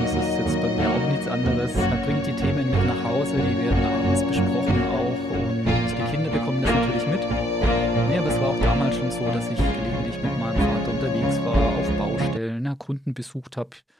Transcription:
Already playing: A#2 F#3 A#3 D#4 F#4 D#5
0.13 D#2 A#3 F#4
0.46 D#2 A#3 F#4
0.78 D#2 A#3 F#4
1.43 D#2 A#3 F#4
1.75 F#1 F#2 A#2 F#3 A#3 C#4 F#4 C#5, taiko
2.08 F#1 F#2 A#3 F#4
2.41 F#1 F#2 A#3 F#4
2.73 F#1 F#2 A#3 F#4, taiko
3.38 F#1 F#2 A#3 F#4
3.71 F#1 F#2 A#3 F#4, taiko
4.03 F#1 F#2 A#3 F#4
4.35 F#1 F#2 A#3 F#4
4.67 F#1 F#2 A#3 F#4, taiko
5.33 F#1 F#2 A#3 F#4
5.66 A#1 A#2 F3 A#3 D4 F4 D5, taiko
5.99 A#1 A#2 A#3 F4
6.31 A#1 A#2 A#3 F4
6.64 A#1 A#2 A#3 F4, taiko
7.30 A#1 A#2 A#3 F4
7.62 A#1 A#2 A#3 F4, taiko
7.95 A#1 A#2 A#3 F4
8.28 A#1 A#2 A#3 F4
8.61 A#1 A#2 A#3 F4, taiko
9.26 A#1 A#2 A#3 F4
9.58 C#2 C#3 F3 G#3 C#4 F4 C#5, taiko
9.91 C#2 C#3 G#3 F4
10.24 C#2 C#3 G#3 F4
10.57 C#2 C#3 G#3 F4, taiko
11.22 C#2 C#3 G#3 F4
11.54 C#2 C#3 G#3 F4, taiko
11.86 C#2 C#3 G#3 F4
12.19 C#2 C#3 G#3 F4

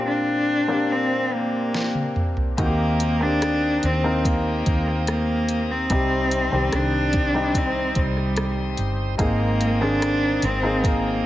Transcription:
Already playing: A#2 A#3 C4 D4 F4 G4
0.08 D4
0.68 A#3 C4 D4 G4
0.92 C4
1.34 A#3
1.74 snare
1.95 high tom
2.16 mid tom
2.37 floor tom
2.57 D#2 D#3 A#3 C4 D#4 F#4 G4 C5 A#5 D#6, kick, closed hi-hat
2.66 G4
3.00 closed hi-hat
3.20 A#3 C4 D4 G4
3.42 cross-stick, closed hi-hat
3.83 D#2 C4, closed hi-hat
4.04 A#3 C4 D#4 A#4
4.25 A#3, kick, closed hi-hat
4.66 D#2, kick, closed hi-hat
4.88 cross-stick
5.07 A#3, cross-stick, closed hi-hat
5.49 closed hi-hat
5.71 C4
5.90 C2 C3 G3 C4 D#4 G4 C5 C6, kick, closed hi-hat
6.31 closed hi-hat
6.52 C2 D#3 G3 C4 G4
6.72 C2 D4, cross-stick, closed hi-hat
7.13 kick, closed hi-hat
7.34 G3 C4 D#4 G4
7.55 C4, kick, closed hi-hat
7.95 C2 G3, kick, closed hi-hat
8.17 cross-stick
8.36 cross-stick, closed hi-hat
8.77 G1, closed hi-hat
9.18 G#1 G#2 A#3 C4 D#4 G#4 C5 A#5 D#6, kick, closed hi-hat
9.61 closed hi-hat
9.80 D#3 A#3 C4 D4 G#4
10.02 cross-stick, closed hi-hat
10.42 G#1 C4, closed hi-hat
10.63 A#3 C4 D#4 G#4
10.84 A#3, kick, closed hi-hat

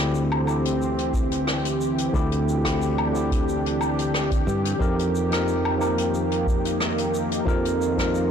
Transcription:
Already playing: D2 D3 E3 C4 G4
0.00 E4 G4
0.15 shaker
0.32 low woodblock
0.45 D3 C4 E4, low woodblock, shaker
0.50 G4
0.65 closed hi-hat, shaker
0.82 shaker
0.98 closed hi-hat
1.14 kick, shaker
1.32 closed hi-hat, shaker
1.47 cross-stick, shaker
1.65 closed hi-hat, shaker
1.81 shaker
1.98 closed hi-hat, shaker
2.13 D2 D3 C4 D4 E4 G4, kick, shaker
2.32 closed hi-hat, shaker
2.49 shaker
2.64 D3 C4 E4 G4, kick, cross-stick, closed hi-hat, shaker
2.82 shaker
2.98 low woodblock
3.12 D3 C4 E4, shaker
3.17 G4
3.32 kick, closed hi-hat, shaker
3.49 shaker
3.66 closed hi-hat
3.81 low woodblock, shaker
3.99 closed hi-hat, shaker
4.14 cross-stick, shaker
4.31 kick, closed hi-hat, shaker
4.47 G2, shaker
4.65 closed hi-hat, shaker
4.79 F2 D#3 F3 A#3 D#4 G4 A#4, kick, shaker
4.99 closed hi-hat, shaker
5.16 shaker
5.31 F3 D#4 G4 A#4, cross-stick, closed hi-hat, shaker
5.48 shaker
5.65 low woodblock
5.78 F3 D#4 G4, low woodblock, shaker
5.83 A#4
5.98 closed hi-hat, shaker
6.14 shaker
6.32 closed hi-hat
6.47 kick, shaker
6.65 closed hi-hat, shaker
6.80 cross-stick, shaker
6.98 closed hi-hat, shaker
7.14 shaker
7.31 closed hi-hat, shaker
7.45 F2 F3 D#4 F4 G4 A#4, kick, shaker
7.65 closed hi-hat, shaker
7.82 shaker
7.97 F3 D#4 G4 A#4, kick, cross-stick, closed hi-hat, shaker
8.15 shaker

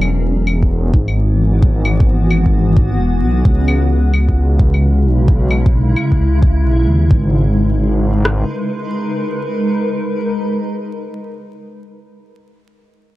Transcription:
Already playing: E1 E3 B3 C#4 G#4 A#4
0.01 claves
0.31 F#4
0.44 F#5, claves
0.63 kick
0.94 G#1, kick
1.08 claves
1.62 kick
1.85 claves
2.00 kick
2.31 claves
2.46 kick
2.77 kick
2.99 E1
3.22 B1
3.44 C#2 C#3, kick
3.68 claves
3.76 G#3
3.85 E4
4.13 C#2, claves
4.29 kick
4.59 kick
4.74 claves
5.05 B1
5.28 kick
5.51 claves
5.66 kick
5.96 claves
6.12 kick
6.20 C#2
6.42 kick
6.65 B1
6.88 D#2
7.10 G#1 G#3, kick
7.20 D#4
7.27 A#4
7.33 B4
8.25 cross-stick

